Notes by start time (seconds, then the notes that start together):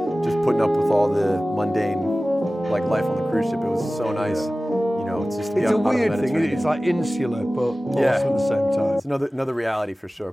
0.07 E2 G#4
0.46 E3 C#4
0.84 G#3 C#4
1.22 G#3 C#4 F#4
1.62 E3 C#4
2.03 G#3 C#4 E4
2.23 C#4
2.42 F2 C4
2.86 D3 A#3
3.32 G#3 A#3
3.80 D#2 D#4
4.27 D#3 A#3
4.70 G3 A#3
5.16 G#2 G#3
5.61 D#3 B3
6.07 G#3 B3
6.51 G#3 B3
6.98 D#3 B3
7.42 G#3 B3
7.86 C#2 C#4
8.30 G#2
8.76 E3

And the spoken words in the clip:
just putting up with all the mundane like life on the cruise ship. It was so nice. You know, it's just to be It's a out of the weird thing. isn't it? It's like insular, but Yeah. awesome at the same time. It's another another reality for sure.